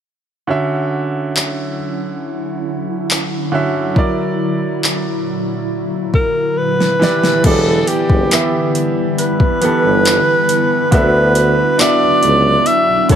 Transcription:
0.47 1.74 D3 medium
0.47 7.40 D3 medium
0.47 6.97 F#3 medium
0.47 3.93 C#4 medium
0.47 1.75 C#4 medium
0.47 7.40 E4 medium
0.47 1.75 F#4 medium
0.47 1.76 E5 medium
1.37 clap loud
3.11 clap loud
3.52 3.84 D3 medium
3.52 3.84 C#4 medium
3.52 3.85 F#4 medium
3.52 3.85 E5 medium
3.95 6.98 A#2 medium
3.95 5.22 F#3 medium
3.95 5.22 E4 medium
3.95 5.23 A#4 medium
3.95 5.24 D5 medium
3.95 kick loud
4.84 clap loud
6.14 6.59 A#4 medium
6.14 kick medium
6.58 7.47 B4 loud
6.80 snare medium
6.99 7.35 E3 medium
6.99 7.36 E4 medium
6.99 7.36 G4 medium
6.99 7.37 D5 medium
6.99 snare medium
7.23 snare medium
7.43 7.79 E1 loud
7.43 10.89 D3 medium
7.43 8.07 E3 medium
7.43 10.89 G3 medium
7.43 8.07 B3 medium
7.43 10.89 B3 medium
7.43 13.15 E4 medium
7.43 8.08 G4 medium
7.43 7.90 A4 loud
7.43 8.09 D5 medium
7.43 kick loud
7.43 closed hi-hat medium
7.43 crash loud
7.87 8.75 G4 medium
7.87 closed hi-hat medium
8.10 8.27 F#1 medium
8.10 kick medium
8.31 9.26 E3 medium
8.31 9.26 B3 medium
8.31 9.27 G4 medium
8.31 9.27 E5 medium
8.31 clap loud
8.31 closed hi-hat medium
8.75 closed hi-hat medium
9.18 10.88 B4 loud
9.18 closed hi-hat medium
9.40 kick medium
9.61 9.71 G1 soft
9.61 10.56 E3 medium
9.61 10.57 B3 medium
9.61 10.57 G4 medium
9.61 10.58 A4 medium
9.61 closed hi-hat medium
9.84 10.19 G1 medium
10.05 clap loud
10.05 closed hi-hat medium
10.49 closed hi-hat medium
10.91 11.62 D2 loud
10.91 11.55 D3 medium
10.91 13.15 F#3 medium
10.91 11.55 B3 medium
10.91 13.15 B3 medium
10.91 13.15 D4 medium
10.91 11.56 F#4 medium
10.91 11.81 B4 loud
10.91 11.57 E5 medium
10.91 kick loud
10.91 closed hi-hat medium
11.35 closed hi-hat medium
11.78 12.74 B3 medium
11.78 12.73 D4 medium
11.78 12.74 F#4 medium
11.78 12.68 D5 loud
11.78 12.75 E5 medium
11.78 clap loud
11.78 closed hi-hat medium
12.02 12.10 C#2 medium
12.23 12.58 C#2 loud
12.23 closed hi-hat medium
12.66 13.10 E5 loud
12.66 closed hi-hat medium
12.88 12.97 B1 soft
13.09 13.15 B1 medium
13.09 13.15 D3 medium
13.09 13.15 B3 medium
13.09 13.15 F#4 medium
13.09 13.15 A4 loud
13.09 13.15 C#5 medium
13.09 kick loud
13.09 closed hi-hat medium

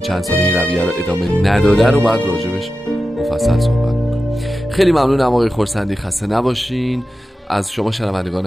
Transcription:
0.00 0.28 G3 medium
0.00 0.28 A#3 medium
0.00 0.28 D4 soft
0.00 0.28 A#4 medium
0.28 0.45 F1 medium
0.28 0.77 F3 medium
0.28 0.76 C4 medium
0.28 0.77 D#4 medium
0.28 0.77 A#4 medium
0.28 0.74 D#5 loud
0.77 1.27 F3 medium
0.77 1.26 C4 medium
0.77 1.27 D#4 medium
0.77 1.27 A#4 medium
0.77 1.10 C5 medium
1.10 1.26 A#4 medium
1.27 1.77 F1 loud
1.27 1.54 F3 soft
1.27 1.54 C4 soft
1.27 1.53 D#4 soft
1.27 1.40 A4 medium
1.27 1.52 A4 medium
1.53 1.77 C4 soft
1.53 1.77 D#4 soft
1.53 1.77 A4 soft
1.53 1.77 C5 medium
1.77 1.96 A#1 medium
1.77 2.30 A#2 medium
1.77 3.43 D3 medium
1.77 2.29 F3 medium
1.77 2.29 A#3 medium
1.77 2.30 D4 medium
1.77 2.86 A#4 medium
1.77 2.31 A#4 medium
2.29 2.85 F3 soft
2.29 2.85 A#3 medium
2.29 2.86 D4 medium
2.29 2.86 A#4 medium
2.85 3.17 F3 soft
2.85 3.17 A#3 medium
2.85 3.16 D4 medium
2.85 3.16 A#4 medium
3.17 3.45 F3 soft
3.17 3.45 A#3 medium
3.17 3.45 D4 soft
3.17 3.44 A#4 medium
3.40 7.16 A#2 medium
3.40 7.20 D3 medium
3.45 7.17 A#1 medium
3.45 7.22 F3 medium
3.49 7.25 A#3 medium
3.49 7.28 D4 medium
3.54 7.30 A#4 medium

